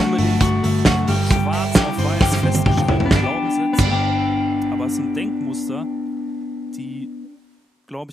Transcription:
Already playing: clean electric guitar A3 D4 F#4
0.18 picked electric bass G1, clean electric guitar A3, open hi-hat
0.40 picked electric bass G1, clean electric guitar F#4, kick, hi-hat pedal, ride
0.63 picked electric bass G1, clean electric guitar A3, open hi-hat
0.85 picked electric bass F#1, clean electric guitar F#4, kick, snare, hi-hat pedal, ride
1.08 picked electric bass G1, clean electric guitar G3, open hi-hat
1.30 clean electric guitar G3, kick, hi-hat pedal, ride
1.53 clean electric guitar E4, open hi-hat
1.75 clean electric guitar G4, kick, snare, hi-hat pedal, ride
1.98 picked electric bass G1, clean electric guitar C4, open hi-hat
2.21 picked electric bass G1, clean electric guitar G4, kick, snare
2.32 snare
2.43 picked electric bass G1, clean electric guitar C4, high tom
2.55 high tom
2.66 picked electric bass G1, clean electric guitar G4, kick, mid tom
2.77 mid tom
2.88 picked electric bass F#1, clean electric guitar E4, floor tom
3.00 floor tom
3.06 clean electric guitar B3
3.11 picked electric bass G1, kick, snare
3.16 clean electric guitar D4
3.24 clean electric guitar G4
3.73 clean electric guitar B3
3.79 picked electric bass G1, kick, crash
3.83 clean electric guitar D4
3.91 clean electric guitar G4

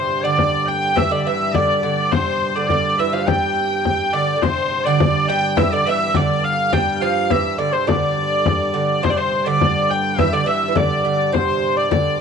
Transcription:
Already playing: harmonium G2, lute C3, hurdy-gurdy C5, shawm C5
0.10 frame drum
0.24 lute D3, hurdy-gurdy D5, shawm D5
0.38 frame drum
0.66 shawm G5, hurdy-gurdy G5, frame drum
0.96 lute E3, shawm E5, hurdy-gurdy E5, frame drum
1.11 lute D3, hurdy-gurdy D5
1.24 lute E3, shawm E5, hurdy-gurdy E5
1.53 lute D3, shawm D5, hurdy-gurdy D5, frame drum
1.82 lute D3, shawm D5, hurdy-gurdy D5, frame drum
2.11 lute C3, shawm C5, hurdy-gurdy C5, frame drum
2.41 frame drum
2.55 lute D3, hurdy-gurdy D5
2.69 lute D3, shawm D5, hurdy-gurdy D5, frame drum
2.97 lute E3, shawm E5, hurdy-gurdy E5, frame drum
3.13 lute F3, hurdy-gurdy F5
3.27 lute G3, shawm G5, hurdy-gurdy G5, frame drum
3.85 frame drum
4.13 lute D3, hurdy-gurdy D5, shawm D5
4.37 lute D3
4.41 harmonium G2, lute C3, shawm C5, hurdy-gurdy C5, frame drum
4.72 frame drum
4.84 lute D3, shawm D5, hurdy-gurdy D5
5.00 frame drum
5.28 lute G3, shawm G5, hurdy-gurdy G5, frame drum
5.57 lute E3, shawm E5, hurdy-gurdy E5, frame drum
5.72 lute D3, shawm D5, hurdy-gurdy D5
5.86 lute E3, shawm E5, hurdy-gurdy E5
6.14 lute D3, shawm D5, hurdy-gurdy D5, frame drum
6.44 hurdy-gurdy F5, shawm F5, frame drum
6.73 lute G3, hurdy-gurdy G5, shawm G5, frame drum
7.01 lute F3, shawm F5, hurdy-gurdy F5
7.30 lute E3, hurdy-gurdy E5, shawm E5, frame drum
7.58 lute D3, hurdy-gurdy D5, shawm D5, frame drum
7.73 lute C3, hurdy-gurdy C5, shawm C5
7.87 lute D3, hurdy-gurdy D5, shawm D5, frame drum
8.18 frame drum
8.46 frame drum
8.74 lute D3, hurdy-gurdy D5
9.02 harmonium G2, lute C3, shawm C5, hurdy-gurdy C5, frame drum
9.10 hurdy-gurdy D5
9.16 lute C3, shawm C5, hurdy-gurdy C5
9.33 frame drum
9.45 lute D3, shawm D5, hurdy-gurdy D5
9.61 frame drum
9.90 shawm G5, hurdy-gurdy G5, frame drum
10.18 lute E3, shawm E5, hurdy-gurdy E5, frame drum
10.32 lute D3, shawm D5, hurdy-gurdy D5
10.46 lute E3, hurdy-gurdy E5, shawm E5, frame drum
10.68 lute E3
10.75 lute D3, shawm D5, hurdy-gurdy D5, frame drum
11.04 lute D3, hurdy-gurdy D5, frame drum
11.32 lute C3, shawm C5, hurdy-gurdy C5, frame drum
11.63 frame drum
11.77 hurdy-gurdy D5, shawm D5
11.91 lute D3, shawm D5, hurdy-gurdy D5, frame drum

